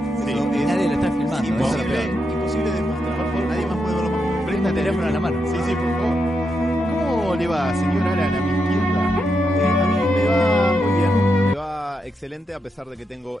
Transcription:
0.00 1.42 D2 soft
0.00 1.40 B3 soft
0.00 1.37 D4 soft
0.00 1.41 D4 soft
1.38 4.52 D#2 soft
1.38 1.76 A3 soft
1.38 2.18 B3 soft
1.38 2.17 F#4 soft
1.77 2.17 F#3 soft
2.15 2.54 B3 soft
2.15 2.92 D#4 soft
2.15 2.94 G4 soft
2.53 2.92 A3 soft
2.93 3.74 B3 soft
2.93 3.35 D#4 soft
2.93 3.72 F#4 soft
3.33 3.71 B3 soft
3.72 4.48 F#3 soft
3.72 4.11 A3 soft
3.72 4.49 A4 medium
4.10 4.51 C4 soft
4.49 7.59 E2 soft
4.49 4.87 G3 soft
4.49 5.26 B3 soft
4.49 5.65 G4 soft
4.88 5.27 A3 soft
5.26 6.79 B3 soft
5.26 6.02 B3 soft
5.63 6.04 F#4 soft
6.02 6.83 B3 soft
6.02 7.59 E4 medium
6.80 7.59 A3 soft
6.80 7.57 B3 soft
7.59 8.29 F#2 soft
7.59 7.99 F#3 soft
7.59 8.02 D4 soft
7.59 7.97 F#4 medium
7.97 8.39 A3 soft
7.97 9.23 F#4 medium
7.97 8.40 F#4 soft
8.37 9.13 F#2 soft
8.37 8.80 F#3 soft
8.37 8.82 D4 soft
8.79 9.22 A3 soft
8.79 9.23 F#4 soft
9.21 9.93 F#2 soft
9.21 9.64 F#3 soft
9.21 9.64 D4 soft
9.21 10.00 D5 medium
9.63 10.04 A3 soft
9.63 10.04 F#4 soft
10.01 10.72 F#2 soft
10.01 10.42 F#3 soft
10.01 10.43 D4 soft
10.01 10.83 C5 medium
10.40 10.81 A3 soft
10.40 10.80 F#4 soft
10.80 11.50 G2 medium
10.80 11.22 B3 soft
10.80 11.23 D4 soft
10.80 11.54 B4 medium
11.21 11.54 G3 soft
11.21 11.54 B3 soft

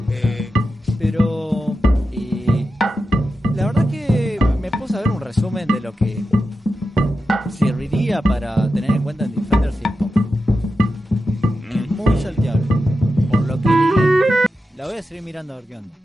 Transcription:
0.08 taiko low-mid medium
0.24 taiko low-mid loud
0.24 taiko high medium
0.40 taiko high medium
0.55 taiko low-mid medium
0.55 taiko high medium
0.55 high woodblock medium
0.88 taiko low-mid medium
0.88 taiko high medium
1.03 taiko low-mid medium
1.03 taiko high soft
1.20 taiko low-mid medium
1.20 taiko high medium
1.20 high woodblock soft
1.52 taiko high medium
1.68 taiko high medium
1.84 taiko loud
1.84 taiko high medium
1.84 high woodblock medium
2.17 taiko high medium
2.32 taiko high medium
2.48 taiko low-mid medium
2.48 taiko mid medium
2.48 taiko high medium
2.48 high woodblock soft
2.81 taiko rim medium
2.81 taiko high soft
2.97 taiko high medium
3.12 taiko medium
3.12 taiko low-mid medium
3.12 taiko mid medium
3.12 taiko high medium
3.12 high woodblock medium
3.45 taiko low-mid medium
3.45 taiko mid medium
3.45 taiko high soft
3.45 high woodblock soft
3.61 taiko low-mid medium
3.61 taiko mid medium
3.61 taiko high soft
3.76 taiko low-mid medium
3.76 taiko mid loud
3.76 taiko high medium
3.76 high woodblock soft
4.09 taiko low-mid medium
4.09 taiko mid loud
4.09 taiko high medium
4.26 taiko high medium
4.41 taiko loud
4.41 taiko low-mid medium
4.41 taiko high medium
4.41 high woodblock medium
4.73 taiko rim medium
4.73 taiko high medium
4.90 taiko high medium
5.05 taiko low-mid medium
5.05 taiko high medium
5.05 high woodblock soft
5.37 taiko low-mid medium
5.37 taiko high medium
5.53 taiko high soft
5.69 taiko high medium
5.69 high woodblock medium
6.01 taiko low-mid medium
6.01 taiko high medium
6.17 taiko high soft
6.33 taiko low-mid medium
6.33 taiko high medium
6.33 high woodblock soft
6.66 taiko high medium
6.82 taiko high soft
6.97 taiko medium
6.97 taiko mid medium
6.97 taiko high medium
6.97 high woodblock medium
7.29 taiko rim medium
7.29 taiko high medium
7.46 taiko high medium
7.62 taiko mid medium
7.62 taiko high medium
7.62 high woodblock soft
7.93 taiko mid medium
7.93 taiko high medium
8.09 taiko high soft
8.25 taiko medium
8.25 taiko high medium
8.25 high woodblock medium
8.57 taiko mid medium
8.57 taiko high soft
8.74 taiko high soft
8.89 taiko mid loud
8.89 taiko high medium
8.89 high woodblock soft
9.21 taiko high medium
9.37 taiko high medium
9.52 taiko rim medium
9.52 taiko loud
9.52 taiko high medium
9.52 high woodblock medium
9.85 taiko rim medium
9.85 taiko high medium
10.01 taiko high medium
10.16 taiko low-mid medium
10.16 taiko high medium
10.16 high woodblock soft
10.32 taiko low-mid medium
10.48 taiko medium
10.48 taiko low-mid medium
10.48 taiko high medium
10.64 taiko high medium
10.80 taiko low-mid medium
10.80 taiko high medium
10.80 high woodblock medium
11.11 taiko low-mid medium
11.11 taiko high medium
11.27 taiko low-mid medium
11.27 taiko high soft
11.44 taiko low-mid medium
11.44 taiko high medium
11.44 high woodblock soft
11.75 taiko high medium
11.91 taiko high medium
12.06 taiko loud
12.06 taiko low-mid medium
12.06 taiko mid medium
12.06 taiko high medium
12.06 high woodblock soft
12.38 taiko low-mid medium
12.38 taiko mid medium
12.38 taiko high medium
12.54 taiko low-mid medium
12.54 taiko mid medium
12.54 taiko high medium
12.70 taiko low-mid medium
12.70 taiko mid medium
12.70 taiko high medium
12.70 high woodblock soft
12.86 taiko low-mid medium
12.86 taiko mid medium
13.01 taiko low-mid medium
13.01 taiko mid medium
13.01 taiko high medium
13.17 taiko low-mid medium
13.17 taiko mid medium
13.17 taiko high soft
13.33 taiko low-mid medium
13.33 taiko mid medium
13.33 taiko high medium
13.33 high woodblock medium
13.49 taiko low-mid medium
13.49 taiko mid medium
13.65 13.92 E4 medium
13.65 taiko low-mid loud
13.65 taiko mid medium
13.65 taiko high soft
13.65 high woodblock soft
13.91 13.98 G4 medium
13.96 14.23 F#4 medium
13.96 taiko low-mid medium
13.96 taiko mid loud
13.96 taiko high medium
13.96 high woodblock soft
14.22 14.31 C5 medium
14.29 14.46 B4 medium
14.29 taiko high medium

